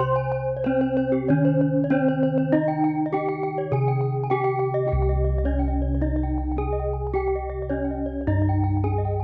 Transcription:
0.00 0.60 C3 medium
0.00 0.64 C5 medium
0.00 1.88 C5 medium
0.16 0.23 G#5 medium
0.32 0.40 G#5 medium
0.56 0.64 C#5 medium
0.64 1.29 C4 medium
0.64 0.73 C#4 soft
0.64 0.72 C5 medium
0.81 0.89 C5 medium
0.97 1.05 C5 medium
1.12 1.20 G4 medium
1.28 3.10 D#3 medium
1.28 1.92 C#4 medium
1.28 1.36 C#5 medium
1.45 1.52 C5 medium
1.61 1.68 C5 medium
1.84 1.92 C#5 medium
1.90 2.53 C4 medium
1.90 2.00 C#4 soft
1.90 1.99 C5 medium
2.08 2.15 C5 medium
2.23 2.30 C5 medium
2.38 2.45 C5 medium
2.52 3.13 D#4 medium
2.52 4.27 D#4 medium
2.52 2.61 D#5 loud
2.68 2.76 G5 medium
2.84 2.91 G5 medium
3.06 3.14 D#5 medium
3.13 3.22 C#4 soft
3.13 3.73 G4 medium
3.13 3.21 G5 medium
3.29 3.36 G5 medium
3.43 3.51 G5 medium
3.58 3.66 C#5 medium
3.72 5.40 C3 medium
3.72 4.31 G#4 medium
3.72 3.81 G#5 medium
3.88 3.95 G5 medium
4.01 4.09 G5 medium
4.24 4.31 G#5 medium
4.30 4.39 C#4 soft
4.30 4.88 G4 medium
4.30 4.38 G5 medium
4.44 4.52 G5 medium
4.59 4.67 G5 medium
4.74 4.81 D#5 medium
4.87 6.53 G4 medium
4.87 5.45 G4 soft
4.87 4.95 G5 medium
4.93 8.25 C2 loud
5.03 5.10 G5 soft
5.09 5.16 D#5 soft
5.25 5.31 D#5 soft
5.39 5.45 D#5 soft
5.44 5.52 C#4 soft
5.44 6.02 C#4 soft
5.44 5.52 C#5 medium
5.60 5.66 G5 soft
5.68 5.74 D#5 soft
5.82 5.88 C#5 soft
5.95 6.02 C#5 soft
6.02 6.58 D#4 medium
6.02 6.09 D#5 medium
6.16 6.23 D#5 soft
6.24 6.30 G5 soft
6.38 6.44 G5 soft
6.52 6.58 G5 soft
6.57 6.65 C#4 soft
6.57 7.15 G#4 medium
6.57 6.65 G#5 soft
6.73 6.79 D#5 soft
6.80 6.86 G5 soft
6.94 7.00 G#5 soft
7.07 7.14 G#5 soft
7.14 7.71 G4 medium
7.14 8.80 G4 medium
7.14 7.22 G5 medium
7.28 7.35 G5 soft
7.36 7.43 D#5 soft
7.50 7.57 D#5 soft
7.63 7.70 D#5 soft
7.70 8.27 C#4 soft
7.70 7.79 C#4 soft
7.70 7.77 C#5 medium
7.85 7.92 G5 soft
7.91 7.99 D#5 soft
8.06 8.13 C#5 soft
8.21 8.28 C#5 soft
8.27 9.24 G2 medium
8.27 8.84 D#4 medium
8.27 8.35 D#5 medium
8.42 8.49 D#5 soft
8.49 8.56 G5 soft
8.64 8.70 G5 soft
8.77 8.84 G5 soft
8.84 8.92 C#4 medium
8.84 9.24 G#4 medium
8.84 8.91 G#5 soft
8.98 9.05 D#5 soft
9.05 9.12 G5 soft
9.20 9.24 G#5 soft

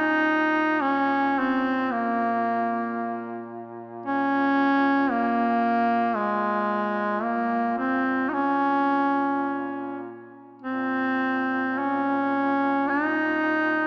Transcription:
0.00 10.46 A#2 soft
0.00 0.83 D#4 medium
0.81 1.40 C#4 medium
1.39 1.93 C4 medium
1.92 3.53 A#3 medium
4.06 5.13 C#4 loud
5.11 6.17 A#3 medium
6.16 7.25 G#3 medium
7.23 7.77 A#3 medium
7.78 8.30 C4 medium
8.29 8.35 D#4 soft
8.33 10.04 C#4 medium
10.62 13.87 A#2 soft
10.62 11.80 C4 medium
11.78 12.91 C#4 medium
12.89 13.87 D#4 medium

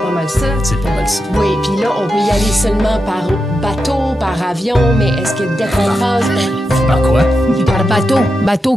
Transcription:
0.00 0.16 G#3 soft
0.00 0.27 D#4 soft
0.00 0.81 G4 medium
0.00 0.88 B4 medium
0.00 0.27 D#5 medium
0.34 1.03 G1 medium
0.34 1.31 G3 medium
0.34 darbuka dum medium
0.85 1.63 D4 soft
0.85 1.08 F4 medium
0.85 1.63 G4 soft
0.85 1.11 G#4 medium
0.85 1.63 B4 medium
0.85 darbuka tek medium
1.10 1.33 D#4 medium
1.10 1.33 G4 medium
1.10 darbuka tek soft
1.33 1.67 D2 medium
1.33 2.28 D3 medium
1.33 1.74 G4 medium
1.33 1.77 B4 medium
1.33 darbuka tek medium
1.76 1.82 G#4 medium
1.76 1.83 C5 medium
1.82 2.61 D4 soft
1.82 2.60 G4 soft
1.82 2.07 G4 medium
1.82 2.61 B4 soft
1.82 2.09 B4 medium
1.82 darbuka tek medium
2.08 2.31 F4 medium
2.08 2.33 G#4 medium
2.08 darbuka tek soft
2.30 2.99 G1 medium
2.30 3.26 G3 medium
2.30 4.23 G4 medium
2.30 darbuka tek medium
2.30 darbuka dum medium
2.35 4.24 D4 medium
2.56 darbuka tek soft
2.80 3.58 D4 soft
2.80 3.58 G4 soft
2.80 3.58 B4 medium
2.80 darbuka tek medium
3.28 4.30 D2 medium
3.28 4.23 D3 medium
3.28 darbuka dum medium
3.53 darbuka tek soft
3.77 4.25 D4 soft
3.77 4.26 G4 soft
3.77 4.26 B4 medium
3.77 darbuka tek medium
4.27 4.65 D4 soft
4.27 4.66 G4 soft
4.27 4.66 B4 soft
4.27 darbuka tek medium
4.52 darbuka tek soft
4.75 5.09 C2 loud
4.75 5.70 C3 medium
4.75 5.69 C5 medium
4.75 5.69 D#5 medium
4.75 darbuka dum loud
5.00 darbuka tek soft
5.24 6.02 C4 soft
5.24 6.03 D#4 soft
5.24 6.03 G4 medium
5.24 darbuka tek medium
5.49 darbuka tek soft
5.73 6.41 G2 medium
5.73 6.67 G3 medium
5.73 6.67 G4 medium
5.73 6.66 D5 medium
5.73 darbuka tek medium
6.22 7.00 C4 soft
6.22 7.00 D#4 soft
6.22 7.00 G4 medium
6.22 darbuka tek medium
6.69 7.38 C2 medium
6.69 7.64 C3 medium
6.69 7.63 G4 medium
6.69 7.66 C5 medium
6.69 darbuka tek medium
6.69 darbuka dum medium
6.95 darbuka tek soft
7.19 7.97 C4 soft
7.19 7.97 D#4 soft
7.19 7.97 G4 medium
7.19 darbuka tek medium
7.66 8.47 G2 medium
7.66 8.47 G3 medium
7.66 8.47 G4 medium
7.66 8.47 D5 medium
7.66 darbuka dum medium
7.92 darbuka tek soft
8.16 8.47 C4 medium
8.16 8.47 D#4 soft
8.16 8.47 G4 medium
8.16 darbuka tek medium
8.41 darbuka tek soft

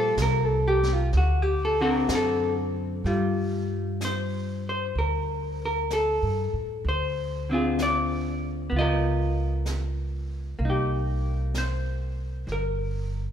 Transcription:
0.00 0.15 A#1 medium
0.00 0.71 G3 soft
0.00 0.71 A#3 medium
0.00 0.67 F4 medium
0.00 0.15 A4 medium
0.17 1.10 C2 medium
0.17 snare medium
0.17 hi-hat pedal soft
0.22 0.46 A#4 medium
0.46 0.80 A4 medium
0.68 0.93 G4 medium
0.83 snare soft
0.93 1.10 F4 medium
1.13 2.06 D2 medium
1.13 brush sweep soft
1.13 snare soft
1.17 1.42 F#4 medium
1.42 1.76 G4 medium
1.65 1.81 A4 medium
1.81 3.00 D3 medium
1.81 3.00 C4 medium
1.81 3.00 F#4 medium
1.81 1.91 A4 medium
1.91 2.07 A#4 medium
2.09 3.02 F#2 medium
2.09 snare medium
2.09 hi-hat pedal medium
2.15 2.53 A4 medium
3.04 4.91 G2 medium
3.04 6.85 G3 soft
3.04 6.86 F4 soft
3.04 brush sweep soft
3.04 snare soft
4.01 brush sweep soft
4.01 snare soft
4.01 hi-hat pedal medium
4.05 4.64 C5 medium
4.69 4.95 C5 medium
4.95 6.18 D2 medium
4.95 5.64 A#4 medium
4.95 brush sweep soft
5.65 5.93 A#4 medium
5.90 6.82 A4 medium
5.90 brush sweep soft
5.90 snare soft
5.90 hi-hat pedal soft
6.22 6.51 G2 medium
6.53 6.83 A2 medium
6.85 8.68 D2 medium
6.85 brush sweep soft
6.89 7.54 C5 medium
7.49 8.72 D3 soft
7.49 8.69 C4 soft
7.49 8.74 F4 soft
7.54 7.82 G#4 soft
7.79 8.77 D5 medium
7.79 brush sweep soft
7.79 snare soft
7.79 hi-hat pedal medium
8.70 10.55 C#2 medium
8.70 10.58 B3 medium
8.70 brush sweep soft
8.76 10.62 F4 soft
8.76 10.30 D#5 medium
8.81 10.64 A#4 medium
9.66 brush sweep soft
9.66 snare soft
9.66 hi-hat pedal medium
10.59 12.43 C2 medium
10.59 13.32 A#3 soft
10.59 brush sweep soft
10.65 13.32 D#4 soft
10.70 13.32 G4 soft
11.54 12.52 C5 medium
11.54 brush sweep soft
11.54 snare soft
11.54 hi-hat pedal soft
12.47 13.32 G1 medium
12.47 brush sweep soft
12.47 snare soft
12.52 13.32 A#4 medium

